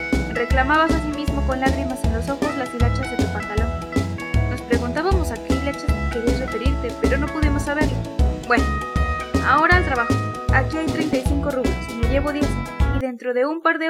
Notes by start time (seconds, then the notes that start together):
Already playing: E4 F#5
0.00 E3 G#3 B3
0.13 B1 E2 B2 E3 G#3 B3 E4 B4 E5 G#5, snare, ride
0.35 E3 G#3 B3 E4 B4 E5 G#5, muted upright bass stroke, ride
0.50 A1 A2 E3 A3 C#4 E4 C#5 E5 A5, kick, ride
0.74 A3 C#4 E4 C#5 E5 A5, muted upright bass stroke, ride
0.87 B1 A2 E3 A3 C#4 C#5 E5, snare, ride
0.91 E4 A5
1.12 A3 C#4 E4 C#5 E5 A5, ride
1.27 C#2 E3 A3 C#4 E4 C#5 E5 A5, kick, ride
1.50 A3 C#4 E4 C#5 E5 G#5, ride
1.65 D#2 A2 E3 A3 C#4 E4 C#5 E5 A5, snare, ride
1.89 A3 C#4 E4 C#5 E5 A5, muted upright bass stroke, ride
2.03 E2 B2 E3 G#3 B3 E4 B4 E5 G#5, kick, ride
2.27 E3 G#3 B3 E4 B4 E5 G#5, muted upright bass stroke, snare, ride
2.42 E2 F#2 B2 E3 G#3 B3 E4 B4 E5 G#5, snare, ride
2.65 G#3 B3 E4 B4 E5 G#5, muted upright bass stroke, ride
2.80 G#2 E3 G#3 B3 B4 E5 G#5, kick, ride
2.84 E4
3.03 G#3 B3 E4 B4 E5 F#5 G#5, muted upright bass stroke, ride
3.08 E3
3.19 E2 F2 B2 E3 G#3 B3 E4 B4 E5 G#5, snare, ride
3.40 E4 B4 E5 G#5, ride
3.44 E3 G#3 B3, muted upright bass stroke
3.57 E2 B2 E3 G#3 B3 E4 B4 E5 G#5, kick, ride
3.81 E3 G#3 B3 E4 B4 E5 G#5, muted upright bass stroke, ride
3.92 E2 B4 E5, snare, ride
3.97 F#2 B2 E3 G#3 B3 E4 G#5
4.18 G#3 B3 E4 B4 C#5 E5 G#5, muted upright bass stroke, ride
4.22 E3
4.34 G#2 E3 G#3 B3 E4 B4 E5 F#5, kick, ride
4.58 E3 G#3 B3 E4 B4 E5 F#5, muted upright bass stroke, ride
4.72 E2 B2 E3 G#3 B3 E4 B4 E5 G#5, snare, ride
4.96 E3 G#3 B3 E4 B4 E5 G#5, muted upright bass stroke, ride
5.10 E2 B2 E3 G#3 B3 E4 B4 E5 G#5, kick, ride
5.35 E3 G#3 B3 E4 B4 E5 G#5, muted upright bass stroke, ride
5.48 D#2 E2 B2 E3 G#3 B3 E4 B4 E5 G#5, snare, ride
5.73 E3 G#3 B3 E4 B4 E5 G#5, muted upright bass stroke, ride
5.87 C#2 E3 G#3 B3 E4 B4 E5 G#5, kick, ride
6.11 E3 G#3 B3 E4 B4 E5 F#5 G#5, ride
6.27 B1 E2 B2 E3 G#3 B3 E4 B4 E5 G#5, snare, ride
6.48 B3 E4 E5, muted upright bass stroke, ride
6.52 E3 G#3 B4 G#5
6.65 A1 A2 E3 A3 C#4 E4 C#5 E5 A5, kick, ride
6.89 A3 C#4 E4 C#5 E5 A5, muted upright bass stroke, snare, ride
7.03 C#2 A2 E3 A3 C#4 E4 C#5 E5 A5, snare, ride
7.27 A3 C#4 E4 C#5 E5 A5, ride
7.42 G#1 E3 A3 C#4 E4 C#5 E5 A5, kick, ride
7.66 A3 C#4 E4 C#5 E5 A5, muted upright bass stroke, ride
7.81 A1 A2 E3 A3 C#4 E4 C#5 E5 A5, snare, ride
8.05 A3 C#4 E4 C#5 E5 A5, muted upright bass stroke, ride
8.19 B1 B2 D#3 A3 B3 F#4 B4 D#5 F#5, kick, ride
8.41 A3 B3 F#4 B4 D#5 F#5, muted upright bass stroke, ride
8.57 C#2 B2 D#3 A3 B3 F#4 B4 D#5 F#5, snare, ride
8.81 A3 B3 F#4 B4 D#5 G#5, ride
8.96 D#2 D#3 A3 B3 F#4 B4 D#5 F#5, kick, ride
9.18 A3 B3 F#4 B4 D#5 F#5, muted upright bass stroke, ride
9.33 E2 B2 D#3 A3 B3 F#4 B4 D#5 F#5, snare, ride
9.57 A3 B3 F#4 B4 D#5 F#5, muted upright bass stroke, ride
9.71 F#2 B2 D#3 A3 B3 F#4 B4 C#5 D#5 F#5, kick, ride
9.95 B3 F#4 B4 D#5 F#5, muted upright bass stroke, ride
10.00 A3
10.10 G#2 B2 D#3 A3 B3 F#4 B4 D#5 F#5, snare, ride
10.33 B3 F#4 B4 D#5 F#5, muted upright bass stroke, ride
10.37 A3
10.49 A2 D#3 A3 B3 F#4 B4 D#5 F#5, kick, ride
10.72 B3 F#4 B4 D#5 G#5, muted upright bass stroke, ride
10.77 A3
10.87 B2 D#3 A3 B3 F#4 B4 D#5 F#5, snare
11.00 snare
11.11 A3 B3 F#4 B4 D#5 F#5, muted upright bass stroke, snare
11.25 E2 B2 E3 G#3 B4 E5 G#5, kick, closed hi-hat
11.29 B3 E4
11.48 G#3 B3 E4 B4 E5 G#5, muted upright bass stroke, closed hi-hat
11.53 E3
11.64 B1 E3 G#3 B3 E4 B4 E5 F#5, snare, closed hi-hat
11.87 E3 G#3 B3 E4 B4 E5 G#5, muted upright bass stroke, snare, closed hi-hat
12.02 E1 E2 B2 E3 G#3 B3 E4 F#4 B4 E5 B5, kick, closed hi-hat
12.26 E3 G#3 B3 E4 B4 E5 G#5, closed hi-hat
12.41 F#1 E3 G#3 B3 E4 B4 E5 G#5, snare, closed hi-hat
12.65 E3 G#3 B3 E4 B4 E5 G#5, closed hi-hat
12.79 G#1 E2 B2 E3 G#3 B3 C#4 E4 B4 E5 G#5, kick, closed hi-hat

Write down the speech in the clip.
Reclamabas asimismo con lágrimas en los ojos las hilachas de tu pantalón. Nos preguntábamos a qué hilachas querías referirte, pero no pudimos saberlo. Bueno, ahora al trabajo. Aquí hay treinta y cinco rublos, me llevo diez, y dentro de un par de